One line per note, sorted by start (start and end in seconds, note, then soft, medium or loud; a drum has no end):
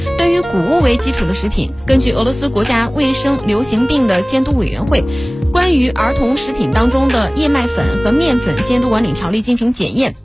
0.00 1.85 C#3 medium
0.00 1.86 G#3 medium
0.00 1.87 D#4 medium
0.00 1.89 F4 medium
0.00 1.90 A#4 medium
0.06 0.24 C#2 loud
0.06 0.40 C#5 loud
0.06 closed hi-hat medium
0.43 0.82 A#4 loud
0.43 2.24 F5 medium
0.43 closed hi-hat medium
0.67 2.45 G#5 medium
0.80 1.87 C#2 loud
0.80 0.99 C#5 loud
0.80 kick medium
0.80 closed hi-hat medium
0.99 1.51 A#4 medium
0.99 cross-stick loud
1.18 clap loud
1.18 closed hi-hat medium
1.55 closed hi-hat medium
1.87 4.81 G#2 medium
1.87 4.82 G#3 medium
1.91 3.60 G#1 loud
1.91 4.84 C4 medium
1.91 4.85 F#4 medium
1.91 kick loud
1.91 closed hi-hat medium
1.96 4.86 A#4 medium
2.28 closed hi-hat medium
2.65 4.66 F#5 medium
2.65 clap loud
2.65 closed hi-hat medium
3.02 3.42 C5 loud
3.02 closed hi-hat medium
3.39 3.79 G#4 loud
3.39 closed hi-hat medium
3.58 3.87 D#3 loud
3.76 3.97 A#4 medium
3.76 closed hi-hat medium
3.86 4.12 G#1 loud
3.95 4.51 C5 loud
4.14 clap loud
4.14 closed hi-hat medium
4.51 4.86 G#1 loud
4.51 kick medium
4.51 closed hi-hat medium
4.83 7.79 G#3 medium
4.83 7.78 C#4 medium
4.87 5.26 C#2 loud
4.87 7.80 D#4 medium
4.87 7.81 F4 medium
4.87 kick loud
4.87 closed hi-hat medium
4.93 7.82 A#4 medium
5.24 5.42 C#3 medium
5.24 closed hi-hat medium
5.42 5.82 C#2 loud
5.42 kick loud
5.61 clap loud
5.61 closed hi-hat medium
5.80 6.15 C2 loud
5.98 6.38 C#5 loud
5.98 7.99 D#5 medium
5.98 closed hi-hat medium
6.35 6.75 G#4 loud
6.35 closed hi-hat medium
6.73 7.49 C#2 loud
6.73 6.93 A#4 medium
6.73 kick medium
6.73 closed hi-hat medium
6.92 7.12 C5 loud
7.10 7.49 G#4 loud
7.10 clap loud
7.10 closed hi-hat medium
7.47 7.82 D#2 loud
7.47 8.60 A#4 loud
7.47 closed hi-hat medium
7.79 9.29 G#2 medium
7.79 9.29 G#3 medium
7.84 9.29 G#1 loud
7.84 9.29 C4 medium
7.84 9.29 F#4 medium
7.84 kick loud
7.84 closed hi-hat medium
7.89 9.29 A#4 medium
8.21 closed hi-hat medium
8.57 8.97 C5 loud
8.57 clap loud
8.57 closed hi-hat medium
8.94 9.29 G#4 medium
8.94 closed hi-hat medium